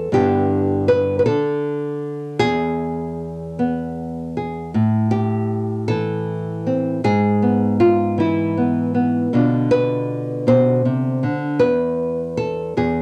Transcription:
Already playing: E2 A4 B4
0.12 G2 D3 B3 E4 G4
0.88 B4
1.19 B4
1.26 D3 A4
2.39 E2 G#4
3.59 B3
4.37 G#4
4.74 A2
5.11 G4
5.88 E3 A4
6.67 C4
7.04 G#2 G#4
7.42 B3
7.80 F4
8.18 E3 E4
8.57 B3
8.94 B3
9.33 B2 D3 D4 F4
9.71 B4
10.47 B2 C5
10.85 C3
11.23 D3
11.59 E2 B4
12.37 A4
12.77 E2 G#4

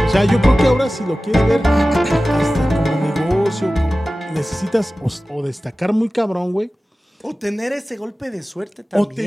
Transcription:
Already playing: A1
0.00 A3 A4 C5
0.13 A1, cowbell, high conga
0.28 G3 G4 G5, cowbell, high conga, low agogo
0.43 A1 G4 A4 C#5, cowbell, high conga, high timbale, claves
0.58 A1 G4 A4 C#5, cowbell, high conga, high timbale, claves
1.34 A1 A3 G4 A4 C#5, cowbell, high conga, high timbale, claves
1.50 C#4
1.64 D2 F3 D4 F4 F5, cowbell, high conga, low agogo
1.80 high conga, low agogo, claves
1.95 A3 F4 A4 C5, cowbell, high conga
2.10 A1 A3 E4 A4 C5, cowbell, high conga, low agogo
2.25 D4, cowbell, high conga, low agogo
2.40 A3 A4 C5, high conga, low agogo, claves
2.55 A1 C4, cowbell, high conga, low timbale
2.70 E3 C#4 E4 E5, cowbell, high conga, low agogo
2.85 cowbell, high conga, low agogo, claves
3.01 G3 G4 A4, high conga
3.16 E3 E4 E5, cowbell, high conga, low agogo, claves
3.31 A2 G3 G4 A4, cowbell, high conga
3.46 cowbell, high conga, low agogo
3.61 E3 E4 E5, high conga
3.76 D2, cowbell, high conga, low agogo, claves
3.91 A3 A4 C5, cowbell, high conga, low agogo
4.06 F3 F4 F5, cowbell, high conga, low agogo
4.21 high conga, low agogo, claves
4.36 A3 A4 C5, cowbell, high conga
4.51 F2 A3 A4 C5, cowbell, high conga, low agogo
4.66 cowbell, high conga, low agogo
4.81 A3 A4 C5, high conga, low agogo, claves
4.96 A1, cowbell, high conga
5.12 E3 E4 E5, cowbell, high conga, low agogo
5.27 cowbell, high conga, low agogo, claves
5.42 G3 G4 A4, high conga
5.57 E3 E4 E5, cowbell, high conga, low agogo, claves
5.72 E2 G3 G4 A4, cowbell, high conga
5.87 cowbell, high bongo, high conga, low agogo
6.02 E3 E4 E5, low bongo, high conga
6.17 A1, cowbell, low bongo, high conga, low agogo, claves
6.33 G3 G4 A4, cowbell, low bongo, high conga, low agogo

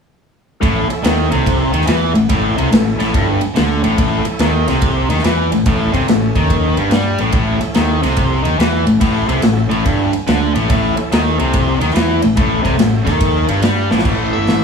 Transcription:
0.60 A1 A2 E4 A4 C#5 E5, kick, ride
0.90 E4 A4 C#5 E5, muted overdriven electric guitar stroke, muted fingered electric bass stroke, ride
1.04 D#2 D#3, snare, ride
1.31 C2 C3, ride
1.46 kick, ride
1.73 D#2 D#3, ride
1.81 snare
1.87 E2 E3, snare, ride
2.14 A1 A2, ride
2.29 A1 A2 E4 A4 C#5 E5, kick, ride
2.57 C2 C3 E4 A4 C#5 E5, ride
2.71 A1 A2, snare, ride
2.99 A1 A2, snare, ride
3.14 G1 G2, kick, ride
3.41 muted overdriven electric guitar stroke, muted fingered electric bass stroke, ride
3.56 D2 D3, snare, ride
3.84 A1 A2, ride
3.97 A1 A2 E4 A4 C#5 F#5, kick, ride
4.24 E4 A4 C#5 E5, muted fingered electric bass stroke, muted overdriven electric guitar stroke, ride
4.39 D#2 D#3, snare, ride
4.68 C2 C3, snare, ride
4.82 kick, ride
5.09 D#2 D#3, ride
5.19 snare
5.24 E2 E3, snare, ride
5.51 A1 A2, ride
5.66 A1 A2 E4 A4 C#5 E5, kick, ride
5.93 C2 C3 C#4 A4 C#5 E5, kick, ride
6.06 A1 A2, snare, ride
6.35 D#2 D#3, kick, ride
6.50 kick, ride
6.77 G1 G2, ride
6.90 G2 G3, snare, ride
7.18 A1 A2, ride
7.32 A1 A2 E4 A4 C#5 E5, kick, ride
7.59 E4 A4 C#5 E5, muted overdriven electric guitar stroke, muted fingered electric bass stroke, ride
7.75 D#2 D#3, snare, ride
8.03 C2 C3, snare, ride
8.17 kick, ride
8.43 D#2 D#3, ride
8.59 E2 E3, snare, ride
8.86 A1 A2, ride
9.00 A1 A2 E4 A4 C#5 E5, kick, ride
9.26 C2 C3 E4 A4 C#5 E5, ride
9.42 A1 A2, snare, ride
9.70 A1 A2, ride
9.85 G1 G2, kick, ride
10.13 muted overdriven electric guitar stroke, muted fingered electric bass stroke, ride
10.27 D2 D3, snare, ride
10.54 A1 A2, ride
10.67 A1 A2 E4 A4 C#5 E5, kick, ride
10.95 E4 A4 C#5 E5, muted overdriven electric guitar stroke, muted fingered electric bass stroke, ride
11.12 D#2 D#3, snare, ride
11.39 C2 C3, ride
11.54 kick, ride
11.80 D#2 D#3, ride
11.91 snare
11.95 E2 E3, snare, ride
12.22 A1 A2, ride
12.35 A1 A2 E4 A4 C#5 E5, kick, ride
12.64 C2 C3 A4 C#5 E5 G5, kick, ride
12.78 A1 A2, snare, ride
13.05 D#2 D#3, kick, snare, ride
13.21 kick, ride
13.48 G1 G2 A5, ride
13.62 G2 G3 F#5, snare, ride
13.90 A1 A2 E5, snare
13.99 snare
14.03 A1 A2 E3 A3 E4 A4 C#5 E5, kick, crash
14.33 G1 E5
14.47 A1, snare, open hi-hat

